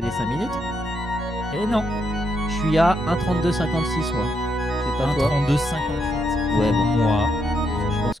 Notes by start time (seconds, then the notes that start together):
0.00 F#5
0.11 A#1 A#2 A#5
0.24 A#4
0.36 F#5
0.48 C#4 C#5
0.60 A#5
0.71 F#5
0.84 A#5
0.95 B5
1.06 A#5
1.19 C#5
1.30 A#4
1.42 F#5
1.54 G#1 G#2 B5
1.65 B4
1.78 F#5
1.89 D#4 D#5
2.01 B5
2.13 F#5
2.24 B5
2.36 C#6
2.47 B5
2.59 D#5
2.71 B4
2.83 F#5
2.94 B1 B2 B5
3.06 B4
3.18 G#5
3.29 D#4 D#5
3.41 B5
3.53 G#5
3.65 B5
3.76 C#6
3.88 B5
4.00 D#5
4.12 B4
4.22 G#5
4.34 B1 B2 B5
4.46 B4
4.58 G#5
4.69 D#4 D#5
4.82 B5
4.93 G#5
5.05 B5
5.17 C#6
5.29 B5
5.41 D#5
5.52 B4
5.64 G#5
5.75 D1 D2 A#5
5.87 A#4
6.00 G#5
6.11 F5
6.23 A#5
6.36 G#5
6.48 A#5
6.60 B5
6.72 A#5
6.84 F5
6.94 A#4
7.07 G#5
7.17 D#1 D#2 A#5
7.30 A#4
7.42 F#5
7.54 D#4 D#5
7.65 G#1 G#2 B5
7.77 B4
7.89 G#5
8.00 D#4 D#5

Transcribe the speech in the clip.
les cinq minutes Et non, Je suis à 1,32,56 moi. Je sais pas un toi. 32,58 pour Ouais, bon. moi. Je pense